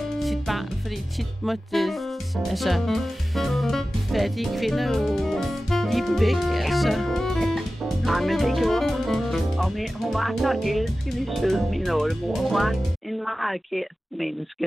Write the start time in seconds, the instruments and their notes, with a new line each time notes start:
Already playing: upright bass A1
0.00 tenor saxophone D4, trombone D4
0.12 ride
0.21 upright bass C2, ride
0.46 upright bass B1, grand piano G3 A3 D4 E4, hi-hat pedal, ride
0.71 upright bass G1, ride
0.85 ride
0.96 upright bass E1, hi-hat pedal, ride
1.11 ride
1.21 kick, crash
1.73 tenor saxophone E4
1.87 tenor saxophone D#4
1.97 tenor saxophone C4
2.20 upright bass F2, ride
2.35 grand piano G3 A3 C4 E4 F4
2.45 upright bass E2, hi-hat pedal, ride
2.60 tenor saxophone C4, snare, ride
2.70 upright bass F2, tenor saxophone A#3, ride
2.87 tenor saxophone A3
2.95 upright bass E2, tenor saxophone C4, hi-hat pedal, ride
3.09 ride
3.19 upright bass D#2, ride
3.35 grand piano G3 A#3 C#4 D#4 F4, tenor saxophone C#4
3.44 upright bass C#2, tenor saxophone B3, hi-hat pedal, ride
3.62 tenor saxophone A#3
3.69 upright bass A#1, tenor saxophone C#4, ride
3.78 upright bass G1
3.83 upright bass D#1, kick
3.94 upright bass G1, snare, hi-hat pedal, ride
4.08 grand piano G3 A#3 C4 D4 D#4, kick, ride
4.19 upright bass G#1, ride
4.44 upright bass A#1, grand piano G3 A#3 C4 D4 D#4, hi-hat pedal, ride
4.58 ride
4.68 upright bass C2, tenor saxophone D4, ride
4.85 tenor saxophone C4
4.93 upright bass D2, hi-hat pedal, ride
4.98 tenor saxophone D4
5.07 ride
5.18 upright bass D#2, ride
5.23 tenor saxophone D#4
5.32 grand piano F#3 A#3 C#4 D#4 F4, muted upright bass stroke, ride
5.37 tenor saxophone C#4
5.42 upright bass A#2, hi-hat pedal, ride
5.57 ride
5.68 upright bass G#2, tenor saxophone F4, ride
5.83 grand piano G#3 A#3 C4 D#4 F4, tenor saxophone D#4
5.92 upright bass F#2, tenor saxophone F4, hi-hat pedal, ride
6.06 grand piano G#3 C4 C#4 D#4 F4, ride
6.17 upright bass F2, tenor saxophone G4, ride
6.32 tenor saxophone F4, snare
6.42 upright bass D#2, hi-hat pedal, ride
6.51 snare
6.59 snare
6.67 upright bass C#2, tenor saxophone F4, ride
6.81 grand piano G#3 C4 C#4 D#4 F4, tenor saxophone D#4
6.91 upright bass C2, hi-hat pedal, ride
6.95 tenor saxophone F4
7.06 grand piano A3 B3 C4 E4 A4
7.16 upright bass A1, tenor saxophone F#4, ride
7.30 kick, crash
7.35 tenor saxophone E4
7.40 upright bass G1, hi-hat pedal
7.55 muted upright bass stroke, snare
7.66 upright bass A1, ride
7.80 grand piano A3 C4 D4 E4 F#4
7.91 upright bass F#1, hi-hat pedal, ride
8.05 grand piano A#3 C4 D4 F4 A4, snare, ride
8.15 upright bass G1, ride
8.19 tenor saxophone D4
8.29 tenor saxophone E4
8.36 upright bass C2, tenor saxophone D4, hi-hat pedal, ride
8.41 grand piano A#3 C4 D4 F4 A4, tenor saxophone C4
8.53 tenor saxophone E4, snare
8.63 upright bass A#1, ride
8.68 tenor saxophone F4
8.80 tenor saxophone D4
8.88 upright bass A1, tenor saxophone C4, hi-hat pedal, ride
9.03 grand piano A#3 C4 D4 E4 A#4, ride
9.07 tenor saxophone A3
9.13 upright bass C2, ride
9.19 tenor saxophone A#3, snare
9.30 tenor saxophone E3, snare
9.38 upright bass E2, grand piano A#3 C4 D4 E4 G4, hi-hat pedal, ride
9.52 ride
9.62 upright bass G2, ride
9.78 muted upright bass stroke
9.87 upright bass A#2, hi-hat pedal, ride
10.01 grand piano A3 C4 D4 E4 A4, ride
10.12 upright bass G2, ride
10.27 trombone A3
10.37 upright bass E2, grand piano A3 C4 D4 E4 G4, trombone C4, hi-hat pedal, ride
10.54 trombone A3
10.62 upright bass D2, snare, ride
10.76 kick
10.87 upright bass C2, hi-hat pedal, ride
11.01 ride
11.11 upright bass B1, ride
11.27 grand piano A3 B3 C#4 D4 F4
11.36 upright bass A1, hi-hat pedal, ride
11.50 grand piano F3 G#3 B3 D4, ride
11.54 grand piano F4
11.61 upright bass E1
11.85 upright bass G#1, hi-hat pedal, ride
11.99 ride
12.10 upright bass A1, ride
12.26 trombone A3
12.35 upright bass B1, trombone C4, hi-hat pedal, ride
12.44 snare
12.50 grand piano G3 A3 B3 C4 E4, trombone A3, snare, ride
12.60 upright bass C2, ride
12.74 ride
12.84 upright bass E2, hi-hat pedal, ride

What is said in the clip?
sit barn, fordi tit må det, altså, fattige kvinder jo give dem væk, ja. altså. Nej, men det gjorde hun. Og min, hun var så elskelig sød, min oldemor. Hun var en meget kært menneske.